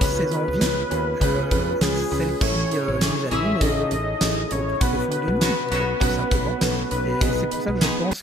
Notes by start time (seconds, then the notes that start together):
Already playing: B4
0.00 C#2 C#3 C#4 F4 G#4 B4, kick, closed hi-hat
0.30 C#4 F4 G#4 B4, closed hi-hat
0.48 C#2
0.60 C#2 C#4 F4 G#4 B4, snare, closed hi-hat
0.90 D#2 C#4 F4 G#4 B4, closed hi-hat
1.20 C#2 C#4 F4 G#4 B4, kick, closed hi-hat
1.51 F2 C#4 F4 G#4 B4, kick, closed hi-hat
1.80 C#2 C#4 F4 G#4 B4, snare, closed hi-hat
2.11 C#2 C#4 F4 G#4 B4, open hi-hat
2.40 A1 A2 C#4 E4 G#4 A4 C#5, kick, crash
2.70 C#4 E4 G#4 A4, closed hi-hat
2.88 A1
3.00 E3 G#3 C#4 E4 G#4 A4, snare, closed hi-hat, tambourine
3.30 A1 E3 G#3 C#4 E4 G#4 A4 E5, closed hi-hat
3.60 A1 C#4 E4 G#4 A4 D#5, kick, closed hi-hat
3.90 A1 C#4 E4 G#4 A4, closed hi-hat
4.20 A1 C#4 E4 G#4 A4, snare, closed hi-hat, tambourine
4.50 A1 C#4 E4 G#4 A4 C#5, closed hi-hat
4.80 B1 B2 B3 C#4 F#4 B4, kick, closed hi-hat
5.10 B3 C#4 F#4 B4, closed hi-hat
5.28 B1
5.40 C#3 F#3 B3 C#4 F#4 B4, snare, closed hi-hat, tambourine
5.70 B1 C#3 F#3 B3 C#4 F#4 B4, closed hi-hat
6.00 B1 B3 C#4 F#4 B4, kick, closed hi-hat
6.30 B1 B3 C#4 F#4 B4, kick, closed hi-hat
6.61 B1 B3 C#4 F#4 A4, snare, closed hi-hat, tambourine
6.91 B1 B3 C#4 F#4 B4, closed hi-hat
7.20 B1 B2 B3 D#4 G#4 B4, kick, closed hi-hat
7.50 B3 D#4 G#4 B4, closed hi-hat
7.68 B1
7.80 D#3 G#3 B3 D#4 G#4 B4, snare, closed hi-hat, tambourine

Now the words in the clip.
ses envies, celles qui nous animent au, plus profond de nous, en fait, tout simplement. Et c'est pour ça que je pense